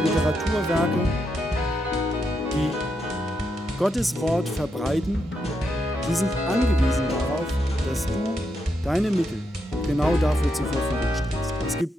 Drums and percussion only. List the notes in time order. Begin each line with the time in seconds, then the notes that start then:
0.05 snare, ride
0.17 hi-hat pedal
0.35 ride
0.46 kick, ride
0.64 ride
0.76 hi-hat pedal, mid tom
0.93 mid tom
1.05 kick, crash
1.34 kick, hi-hat pedal, ride
1.52 kick, crash
1.93 kick, hi-hat pedal, ride
2.11 ride
2.22 kick, ride
2.51 kick, hi-hat pedal, ride
2.61 snare
2.71 snare
2.80 kick, ride
2.98 snare
3.10 kick, hi-hat pedal, ride
3.28 ride
3.39 kick, ride
3.57 ride
3.68 kick, hi-hat pedal, ride
3.86 ride
3.98 kick, ride
4.15 ride
4.27 kick, hi-hat pedal, ride
4.45 snare
4.56 kick, ride
4.86 kick, hi-hat pedal, ride
5.03 kick
5.14 high tom
5.32 high tom
5.44 snare, hi-hat pedal
5.61 kick, crash
5.73 kick
6.03 kick, hi-hat pedal, ride
6.20 ride
6.32 kick, ride
6.50 snare, ride
6.61 kick, hi-hat pedal, ride
6.78 kick, crash
7.08 snare
7.20 kick, hi-hat pedal, ride
7.37 ride
7.49 kick, ride
7.58 snare
7.67 snare, ride
7.78 kick, snare, hi-hat pedal, ride
7.96 kick, ride
8.08 kick, ride
8.25 ride
8.37 kick, hi-hat pedal, ride
8.54 snare, ride
8.66 kick, ride
8.84 kick
8.95 kick, hi-hat pedal, ride
9.05 snare
9.13 snare, ride
9.24 kick, ride
9.55 kick, hi-hat pedal, ride
9.72 kick, ride
9.84 kick, ride
10.02 kick, crash
10.14 hi-hat pedal
10.32 ride
10.43 kick, ride
10.61 kick
10.73 kick, hi-hat pedal, ride
10.90 kick, ride
11.02 kick, ride
11.19 kick
11.31 kick, hi-hat pedal, ride
11.49 ride
11.60 kick, ride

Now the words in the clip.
Literaturwerke, die Gottes Wort verbreiten. Sie sind angewiesen darauf, dass du deine Mittel genau dafür zur Verfügung stellst. Es gibt